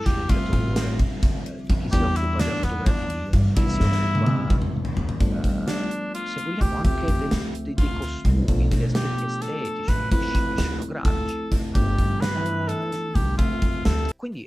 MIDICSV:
0, 0, Header, 1, 5, 480
1, 0, Start_track
1, 0, Tempo, 467654
1, 305, Time_signature, 7, 3, 24, 8
1, 14491, End_track
2, 0, Start_track
2, 0, Title_t, "Cor anglais"
2, 0, Program_c, 0, 69
2, 62, Note_on_c, 0, 67, 84
2, 303, Note_on_c, 0, 65, 91
2, 319, Note_off_c, 0, 67, 0
2, 1024, Note_off_c, 0, 65, 0
2, 1970, Note_on_c, 0, 67, 111
2, 2220, Note_on_c, 0, 64, 106
2, 2235, Note_off_c, 0, 67, 0
2, 2460, Note_on_c, 0, 62, 98
2, 2475, Note_off_c, 0, 64, 0
2, 2703, Note_on_c, 0, 59, 87
2, 2719, Note_off_c, 0, 62, 0
2, 2934, Note_off_c, 0, 59, 0
2, 2940, Note_on_c, 0, 62, 82
2, 3388, Note_off_c, 0, 62, 0
2, 3656, Note_on_c, 0, 64, 123
2, 4818, Note_off_c, 0, 64, 0
2, 5822, Note_on_c, 0, 62, 82
2, 6269, Note_off_c, 0, 62, 0
2, 6307, Note_on_c, 0, 65, 95
2, 6785, Note_on_c, 0, 67, 100
2, 6801, Note_off_c, 0, 65, 0
2, 7024, Note_off_c, 0, 67, 0
2, 7029, Note_on_c, 0, 67, 90
2, 7706, Note_off_c, 0, 67, 0
2, 7978, Note_on_c, 0, 65, 88
2, 8483, Note_off_c, 0, 65, 0
2, 9185, Note_on_c, 0, 67, 89
2, 9665, Note_on_c, 0, 69, 90
2, 9681, Note_off_c, 0, 67, 0
2, 10146, Note_on_c, 0, 71, 101
2, 10161, Note_off_c, 0, 69, 0
2, 10380, Note_off_c, 0, 71, 0
2, 10386, Note_on_c, 0, 71, 95
2, 11063, Note_off_c, 0, 71, 0
2, 11337, Note_on_c, 0, 69, 90
2, 11842, Note_off_c, 0, 69, 0
2, 12051, Note_on_c, 0, 67, 89
2, 12529, Note_on_c, 0, 71, 107
2, 12544, Note_off_c, 0, 67, 0
2, 13015, Note_on_c, 0, 69, 87
2, 13031, Note_off_c, 0, 71, 0
2, 13494, Note_on_c, 0, 67, 79
2, 13510, Note_off_c, 0, 69, 0
2, 13722, Note_off_c, 0, 67, 0
2, 13728, Note_on_c, 0, 65, 89
2, 14180, Note_off_c, 0, 65, 0
2, 14218, Note_on_c, 0, 69, 96
2, 14491, Note_off_c, 0, 69, 0
2, 14491, End_track
3, 0, Start_track
3, 0, Title_t, "Tine electric piano"
3, 0, Program_c, 1, 4
3, 0, Note_on_c, 1, 53, 66
3, 0, Note_on_c, 1, 57, 60
3, 0, Note_on_c, 1, 59, 55
3, 0, Note_on_c, 1, 64, 72
3, 269, Note_off_c, 1, 59, 0
3, 270, Note_off_c, 1, 53, 0
3, 270, Note_off_c, 1, 64, 0
3, 271, Note_off_c, 1, 57, 0
3, 302, Note_on_c, 1, 53, 64
3, 302, Note_on_c, 1, 55, 62
3, 305, Note_on_c, 1, 60, 64
3, 305, Note_on_c, 1, 76, 76
3, 1949, Note_off_c, 1, 53, 0
3, 1949, Note_off_c, 1, 55, 0
3, 1950, Note_off_c, 1, 60, 0
3, 1950, Note_off_c, 1, 76, 0
3, 1980, Note_on_c, 1, 52, 70
3, 1982, Note_on_c, 1, 59, 59
3, 1982, Note_on_c, 1, 62, 76
3, 1983, Note_on_c, 1, 55, 62
3, 3627, Note_off_c, 1, 52, 0
3, 3628, Note_off_c, 1, 59, 0
3, 3629, Note_off_c, 1, 55, 0
3, 3629, Note_off_c, 1, 62, 0
3, 3660, Note_on_c, 1, 52, 65
3, 3662, Note_on_c, 1, 55, 65
3, 3662, Note_on_c, 1, 62, 76
3, 3663, Note_on_c, 1, 59, 63
3, 5308, Note_off_c, 1, 52, 0
3, 5309, Note_off_c, 1, 55, 0
3, 5309, Note_off_c, 1, 59, 0
3, 5309, Note_off_c, 1, 62, 0
3, 5343, Note_on_c, 1, 57, 65
3, 5344, Note_on_c, 1, 53, 71
3, 5344, Note_on_c, 1, 59, 63
3, 5345, Note_on_c, 1, 62, 74
3, 6990, Note_off_c, 1, 57, 0
3, 6991, Note_off_c, 1, 53, 0
3, 6991, Note_off_c, 1, 59, 0
3, 6991, Note_off_c, 1, 62, 0
3, 7021, Note_on_c, 1, 57, 56
3, 7022, Note_on_c, 1, 60, 56
3, 7022, Note_on_c, 1, 76, 71
3, 7023, Note_on_c, 1, 53, 60
3, 8669, Note_off_c, 1, 57, 0
3, 8670, Note_off_c, 1, 53, 0
3, 8670, Note_off_c, 1, 60, 0
3, 8670, Note_off_c, 1, 76, 0
3, 8706, Note_on_c, 1, 57, 73
3, 8707, Note_on_c, 1, 53, 76
3, 8708, Note_on_c, 1, 62, 81
3, 8709, Note_on_c, 1, 59, 61
3, 10351, Note_off_c, 1, 53, 0
3, 10351, Note_off_c, 1, 57, 0
3, 10352, Note_off_c, 1, 59, 0
3, 10352, Note_off_c, 1, 62, 0
3, 10385, Note_on_c, 1, 57, 57
3, 10385, Note_on_c, 1, 60, 57
3, 10386, Note_on_c, 1, 53, 59
3, 10386, Note_on_c, 1, 64, 71
3, 12029, Note_off_c, 1, 60, 0
3, 12030, Note_off_c, 1, 53, 0
3, 12030, Note_off_c, 1, 57, 0
3, 12030, Note_off_c, 1, 64, 0
3, 12061, Note_on_c, 1, 57, 52
3, 12062, Note_on_c, 1, 59, 50
3, 12062, Note_on_c, 1, 62, 70
3, 12063, Note_on_c, 1, 53, 55
3, 13707, Note_off_c, 1, 57, 0
3, 13707, Note_off_c, 1, 59, 0
3, 13707, Note_off_c, 1, 62, 0
3, 13708, Note_off_c, 1, 53, 0
3, 13740, Note_on_c, 1, 57, 59
3, 13740, Note_on_c, 1, 76, 73
3, 13741, Note_on_c, 1, 60, 51
3, 13742, Note_on_c, 1, 53, 62
3, 14491, Note_off_c, 1, 53, 0
3, 14491, Note_off_c, 1, 57, 0
3, 14491, Note_off_c, 1, 60, 0
3, 14491, Note_off_c, 1, 76, 0
3, 14491, End_track
4, 0, Start_track
4, 0, Title_t, "Upright bass"
4, 0, Program_c, 2, 32
4, 65, Note_on_c, 2, 40, 90
4, 248, Note_off_c, 2, 40, 0
4, 304, Note_on_c, 2, 38, 93
4, 488, Note_off_c, 2, 38, 0
4, 544, Note_on_c, 2, 33, 101
4, 1022, Note_on_c, 2, 50, 88
4, 1037, Note_off_c, 2, 33, 0
4, 1206, Note_off_c, 2, 50, 0
4, 1262, Note_on_c, 2, 50, 103
4, 1629, Note_off_c, 2, 50, 0
4, 1741, Note_on_c, 2, 41, 97
4, 1926, Note_off_c, 2, 41, 0
4, 1980, Note_on_c, 2, 40, 106
4, 2531, Note_off_c, 2, 40, 0
4, 2698, Note_on_c, 2, 40, 99
4, 2884, Note_off_c, 2, 40, 0
4, 2941, Note_on_c, 2, 40, 92
4, 3308, Note_off_c, 2, 40, 0
4, 3419, Note_on_c, 2, 43, 94
4, 3604, Note_off_c, 2, 43, 0
4, 3662, Note_on_c, 2, 36, 91
4, 3846, Note_off_c, 2, 36, 0
4, 3905, Note_on_c, 2, 43, 102
4, 4384, Note_off_c, 2, 43, 0
4, 4384, Note_on_c, 2, 48, 98
4, 4567, Note_off_c, 2, 48, 0
4, 4620, Note_on_c, 2, 48, 97
4, 4988, Note_off_c, 2, 48, 0
4, 5099, Note_on_c, 2, 40, 86
4, 5284, Note_off_c, 2, 40, 0
4, 5341, Note_on_c, 2, 43, 88
4, 5525, Note_off_c, 2, 43, 0
4, 5584, Note_on_c, 2, 55, 80
4, 6317, Note_off_c, 2, 55, 0
4, 6786, Note_on_c, 2, 38, 88
4, 6968, Note_off_c, 2, 38, 0
4, 7027, Note_on_c, 2, 38, 88
4, 7209, Note_off_c, 2, 38, 0
4, 7268, Note_on_c, 2, 41, 81
4, 7358, Note_off_c, 2, 41, 0
4, 7507, Note_on_c, 2, 38, 90
4, 7873, Note_off_c, 2, 38, 0
4, 7986, Note_on_c, 2, 38, 85
4, 8352, Note_off_c, 2, 38, 0
4, 8468, Note_on_c, 2, 36, 96
4, 8650, Note_off_c, 2, 36, 0
4, 8707, Note_on_c, 2, 35, 89
4, 8889, Note_off_c, 2, 35, 0
4, 8945, Note_on_c, 2, 47, 87
4, 9678, Note_off_c, 2, 47, 0
4, 10143, Note_on_c, 2, 33, 77
4, 10327, Note_off_c, 2, 33, 0
4, 10384, Note_on_c, 2, 38, 95
4, 10567, Note_off_c, 2, 38, 0
4, 10623, Note_on_c, 2, 41, 79
4, 10715, Note_off_c, 2, 41, 0
4, 10861, Note_on_c, 2, 38, 96
4, 11228, Note_off_c, 2, 38, 0
4, 11341, Note_on_c, 2, 38, 82
4, 11708, Note_off_c, 2, 38, 0
4, 11821, Note_on_c, 2, 38, 93
4, 12005, Note_off_c, 2, 38, 0
4, 12062, Note_on_c, 2, 31, 88
4, 12245, Note_off_c, 2, 31, 0
4, 12302, Note_on_c, 2, 43, 78
4, 13035, Note_off_c, 2, 43, 0
4, 13502, Note_on_c, 2, 36, 86
4, 13685, Note_off_c, 2, 36, 0
4, 13743, Note_on_c, 2, 38, 90
4, 13926, Note_off_c, 2, 38, 0
4, 13982, Note_on_c, 2, 41, 85
4, 14073, Note_off_c, 2, 41, 0
4, 14224, Note_on_c, 2, 38, 96
4, 14491, Note_off_c, 2, 38, 0
4, 14491, End_track
5, 0, Start_track
5, 0, Title_t, "Drums"
5, 61, Note_on_c, 9, 38, 38
5, 61, Note_on_c, 9, 51, 67
5, 63, Note_on_c, 9, 36, 80
5, 164, Note_off_c, 9, 38, 0
5, 164, Note_off_c, 9, 51, 0
5, 165, Note_off_c, 9, 36, 0
5, 299, Note_on_c, 9, 51, 81
5, 303, Note_on_c, 9, 36, 102
5, 402, Note_off_c, 9, 51, 0
5, 406, Note_off_c, 9, 36, 0
5, 542, Note_on_c, 9, 51, 59
5, 543, Note_on_c, 9, 36, 77
5, 645, Note_off_c, 9, 51, 0
5, 646, Note_off_c, 9, 36, 0
5, 781, Note_on_c, 9, 38, 124
5, 781, Note_on_c, 9, 51, 84
5, 883, Note_off_c, 9, 38, 0
5, 883, Note_off_c, 9, 51, 0
5, 1019, Note_on_c, 9, 51, 63
5, 1021, Note_on_c, 9, 36, 75
5, 1122, Note_off_c, 9, 51, 0
5, 1124, Note_off_c, 9, 36, 0
5, 1259, Note_on_c, 9, 38, 31
5, 1259, Note_on_c, 9, 51, 73
5, 1261, Note_on_c, 9, 36, 97
5, 1362, Note_off_c, 9, 38, 0
5, 1362, Note_off_c, 9, 51, 0
5, 1364, Note_off_c, 9, 36, 0
5, 1499, Note_on_c, 9, 51, 54
5, 1602, Note_off_c, 9, 51, 0
5, 1741, Note_on_c, 9, 36, 83
5, 1741, Note_on_c, 9, 51, 62
5, 1844, Note_off_c, 9, 36, 0
5, 1844, Note_off_c, 9, 51, 0
5, 1977, Note_on_c, 9, 51, 87
5, 1980, Note_on_c, 9, 36, 101
5, 2079, Note_off_c, 9, 51, 0
5, 2082, Note_off_c, 9, 36, 0
5, 2215, Note_on_c, 9, 38, 38
5, 2215, Note_on_c, 9, 51, 70
5, 2318, Note_off_c, 9, 38, 0
5, 2318, Note_off_c, 9, 51, 0
5, 2458, Note_on_c, 9, 38, 111
5, 2458, Note_on_c, 9, 51, 95
5, 2560, Note_off_c, 9, 38, 0
5, 2560, Note_off_c, 9, 51, 0
5, 2700, Note_on_c, 9, 38, 37
5, 2700, Note_on_c, 9, 51, 69
5, 2803, Note_off_c, 9, 38, 0
5, 2803, Note_off_c, 9, 51, 0
5, 2937, Note_on_c, 9, 51, 82
5, 2940, Note_on_c, 9, 36, 113
5, 3039, Note_off_c, 9, 51, 0
5, 3042, Note_off_c, 9, 36, 0
5, 3179, Note_on_c, 9, 51, 64
5, 3282, Note_off_c, 9, 51, 0
5, 3420, Note_on_c, 9, 36, 84
5, 3420, Note_on_c, 9, 51, 68
5, 3523, Note_off_c, 9, 36, 0
5, 3523, Note_off_c, 9, 51, 0
5, 3657, Note_on_c, 9, 51, 84
5, 3661, Note_on_c, 9, 36, 122
5, 3760, Note_off_c, 9, 51, 0
5, 3764, Note_off_c, 9, 36, 0
5, 3901, Note_on_c, 9, 38, 64
5, 4004, Note_off_c, 9, 38, 0
5, 4022, Note_on_c, 9, 38, 58
5, 4124, Note_off_c, 9, 38, 0
5, 4260, Note_on_c, 9, 48, 70
5, 4363, Note_off_c, 9, 48, 0
5, 4378, Note_on_c, 9, 48, 91
5, 4480, Note_off_c, 9, 48, 0
5, 4620, Note_on_c, 9, 47, 80
5, 4622, Note_on_c, 9, 36, 99
5, 4723, Note_off_c, 9, 47, 0
5, 4724, Note_off_c, 9, 36, 0
5, 4739, Note_on_c, 9, 45, 79
5, 4841, Note_off_c, 9, 45, 0
5, 4977, Note_on_c, 9, 43, 88
5, 5079, Note_off_c, 9, 43, 0
5, 5099, Note_on_c, 9, 43, 98
5, 5201, Note_off_c, 9, 43, 0
5, 5222, Note_on_c, 9, 43, 91
5, 5325, Note_off_c, 9, 43, 0
5, 5341, Note_on_c, 9, 42, 81
5, 5343, Note_on_c, 9, 36, 104
5, 5444, Note_off_c, 9, 42, 0
5, 5445, Note_off_c, 9, 36, 0
5, 5584, Note_on_c, 9, 36, 74
5, 5585, Note_on_c, 9, 42, 56
5, 5686, Note_off_c, 9, 36, 0
5, 5687, Note_off_c, 9, 42, 0
5, 5826, Note_on_c, 9, 38, 104
5, 5826, Note_on_c, 9, 42, 84
5, 5929, Note_off_c, 9, 38, 0
5, 5929, Note_off_c, 9, 42, 0
5, 6068, Note_on_c, 9, 42, 62
5, 6170, Note_off_c, 9, 42, 0
5, 6309, Note_on_c, 9, 42, 77
5, 6412, Note_off_c, 9, 42, 0
5, 6548, Note_on_c, 9, 42, 62
5, 6651, Note_off_c, 9, 42, 0
5, 6786, Note_on_c, 9, 36, 67
5, 6789, Note_on_c, 9, 42, 61
5, 6888, Note_off_c, 9, 36, 0
5, 6892, Note_off_c, 9, 42, 0
5, 7027, Note_on_c, 9, 36, 96
5, 7029, Note_on_c, 9, 42, 73
5, 7129, Note_off_c, 9, 36, 0
5, 7131, Note_off_c, 9, 42, 0
5, 7267, Note_on_c, 9, 36, 74
5, 7270, Note_on_c, 9, 42, 61
5, 7370, Note_off_c, 9, 36, 0
5, 7373, Note_off_c, 9, 42, 0
5, 7506, Note_on_c, 9, 38, 101
5, 7506, Note_on_c, 9, 42, 76
5, 7609, Note_off_c, 9, 38, 0
5, 7609, Note_off_c, 9, 42, 0
5, 7749, Note_on_c, 9, 42, 60
5, 7851, Note_off_c, 9, 42, 0
5, 7987, Note_on_c, 9, 36, 102
5, 7989, Note_on_c, 9, 42, 69
5, 8089, Note_off_c, 9, 36, 0
5, 8092, Note_off_c, 9, 42, 0
5, 8232, Note_on_c, 9, 38, 33
5, 8232, Note_on_c, 9, 42, 55
5, 8335, Note_off_c, 9, 38, 0
5, 8335, Note_off_c, 9, 42, 0
5, 8467, Note_on_c, 9, 36, 72
5, 8468, Note_on_c, 9, 42, 54
5, 8569, Note_off_c, 9, 36, 0
5, 8571, Note_off_c, 9, 42, 0
5, 8706, Note_on_c, 9, 36, 94
5, 8710, Note_on_c, 9, 42, 67
5, 8809, Note_off_c, 9, 36, 0
5, 8813, Note_off_c, 9, 42, 0
5, 8944, Note_on_c, 9, 38, 33
5, 8944, Note_on_c, 9, 42, 63
5, 8945, Note_on_c, 9, 36, 83
5, 9047, Note_off_c, 9, 38, 0
5, 9047, Note_off_c, 9, 42, 0
5, 9048, Note_off_c, 9, 36, 0
5, 9186, Note_on_c, 9, 38, 102
5, 9186, Note_on_c, 9, 42, 76
5, 9288, Note_off_c, 9, 38, 0
5, 9288, Note_off_c, 9, 42, 0
5, 9426, Note_on_c, 9, 42, 55
5, 9528, Note_off_c, 9, 42, 0
5, 9666, Note_on_c, 9, 38, 29
5, 9666, Note_on_c, 9, 42, 73
5, 9768, Note_off_c, 9, 38, 0
5, 9768, Note_off_c, 9, 42, 0
5, 9903, Note_on_c, 9, 42, 51
5, 10006, Note_off_c, 9, 42, 0
5, 10142, Note_on_c, 9, 36, 75
5, 10142, Note_on_c, 9, 42, 63
5, 10245, Note_off_c, 9, 36, 0
5, 10245, Note_off_c, 9, 42, 0
5, 10383, Note_on_c, 9, 36, 104
5, 10385, Note_on_c, 9, 42, 85
5, 10485, Note_off_c, 9, 36, 0
5, 10487, Note_off_c, 9, 42, 0
5, 10621, Note_on_c, 9, 36, 83
5, 10623, Note_on_c, 9, 42, 59
5, 10723, Note_off_c, 9, 36, 0
5, 10725, Note_off_c, 9, 42, 0
5, 10861, Note_on_c, 9, 38, 106
5, 10861, Note_on_c, 9, 42, 84
5, 10964, Note_off_c, 9, 38, 0
5, 10964, Note_off_c, 9, 42, 0
5, 11103, Note_on_c, 9, 42, 64
5, 11205, Note_off_c, 9, 42, 0
5, 11341, Note_on_c, 9, 36, 104
5, 11342, Note_on_c, 9, 42, 76
5, 11443, Note_off_c, 9, 36, 0
5, 11445, Note_off_c, 9, 42, 0
5, 11583, Note_on_c, 9, 42, 59
5, 11686, Note_off_c, 9, 42, 0
5, 11820, Note_on_c, 9, 36, 71
5, 11820, Note_on_c, 9, 38, 32
5, 11820, Note_on_c, 9, 42, 64
5, 11922, Note_off_c, 9, 38, 0
5, 11922, Note_off_c, 9, 42, 0
5, 11923, Note_off_c, 9, 36, 0
5, 12061, Note_on_c, 9, 36, 100
5, 12063, Note_on_c, 9, 42, 78
5, 12164, Note_off_c, 9, 36, 0
5, 12166, Note_off_c, 9, 42, 0
5, 12301, Note_on_c, 9, 36, 76
5, 12306, Note_on_c, 9, 42, 57
5, 12404, Note_off_c, 9, 36, 0
5, 12409, Note_off_c, 9, 42, 0
5, 12546, Note_on_c, 9, 38, 103
5, 12546, Note_on_c, 9, 42, 79
5, 12649, Note_off_c, 9, 38, 0
5, 12649, Note_off_c, 9, 42, 0
5, 12786, Note_on_c, 9, 42, 60
5, 12889, Note_off_c, 9, 42, 0
5, 13024, Note_on_c, 9, 42, 69
5, 13127, Note_off_c, 9, 42, 0
5, 13264, Note_on_c, 9, 38, 28
5, 13264, Note_on_c, 9, 42, 50
5, 13367, Note_off_c, 9, 38, 0
5, 13367, Note_off_c, 9, 42, 0
5, 13502, Note_on_c, 9, 36, 78
5, 13505, Note_on_c, 9, 42, 59
5, 13604, Note_off_c, 9, 36, 0
5, 13607, Note_off_c, 9, 42, 0
5, 13742, Note_on_c, 9, 36, 103
5, 13743, Note_on_c, 9, 42, 79
5, 13844, Note_off_c, 9, 36, 0
5, 13846, Note_off_c, 9, 42, 0
5, 13979, Note_on_c, 9, 42, 55
5, 13980, Note_on_c, 9, 36, 84
5, 14081, Note_off_c, 9, 42, 0
5, 14083, Note_off_c, 9, 36, 0
5, 14219, Note_on_c, 9, 38, 114
5, 14219, Note_on_c, 9, 42, 86
5, 14322, Note_off_c, 9, 38, 0
5, 14322, Note_off_c, 9, 42, 0
5, 14459, Note_on_c, 9, 42, 59
5, 14491, Note_off_c, 9, 42, 0
5, 14491, End_track
0, 0, End_of_file